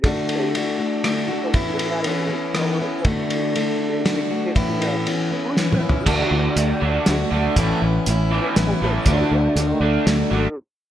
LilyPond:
<<
  \new Staff \with { instrumentName = "Steel-string acoustic guitar" } { \time 3/4 \key d \major \tempo 4 = 120 <d a d' fis'>4 <d a d' fis'>8 <a d' fis'>8 <d a d' fis'>8 <a d' fis'>8 | <a, e b cis' e'>4 <e b cis' e'>8 <b cis' e'>8 <e b cis' e'>8 <b cis' e'>8 | <d a d' fis'>4 <d a d' fis'>4 <d a d' fis'>8 <a d' fis'>8 | <a, e b cis' e'>4 <e b cis' e'>8 <b cis' e'>8 <e b cis' e'>8 <b cis' e'>8 |
<d a d' fis'>4 <d a d' fis'>4 <d a d' fis'>8 <a d' fis'>8 | <a, e b cis' e'>4 <e b cis' e'>8 <b cis' e'>8 <e b cis' e'>8 <b cis' e'>8 | <d a d' fis'>4 <d a d' fis'>4 <d a d' fis'>8 <a d' fis'>8 | }
  \new Staff \with { instrumentName = "Overdriven electric guitar" } { \clef bass \time 3/4 \key d \major r2. | r2. | r2. | r2. |
<d a d'>8 <d a>8 <d a>8 <d a d'>8 <d a>8 <d a d'>8 | <a, e a>8 <a, e>8 <a, e>8 <a, e a>8 <a, e>8 <a, e a>8 | <d a d'>8 <d a>8 <d a>8 <d a d'>8 <d a>8 <d a d'>8 | }
  \new Staff \with { instrumentName = "Fingered electric bass" } { \clef bass \time 3/4 \key d \major r2. | r2. | r2. | r2. |
d,8 d,8 d,8 d,8 d,8 d,8 | a,,8 a,,8 a,,4 a,,8 a,,8 | d,8 d,8 d,8 d,8 d,8 gis,,8 | }
  \new DrumStaff \with { instrumentName = "Drums" } \drummode { \time 3/4 <bd cymr>8 cymr8 cymr4 <cymr ss>4 | <bd cymr>8 cymr8 cymr4 <cymr ss>4 | <bd cymr>8 cymr8 cymr4 <cymr sn>4 | <bd cymr>8 cymr8 cymr4 \tuplet 3/2 { sn8 toml8 tomfh8 } |
<cymc bd>4 hh4 <hh sn>4 | <hh bd>4 hh4 <hh sn>4 | <hh bd>4 hh4 <hh sn>4 | }
>>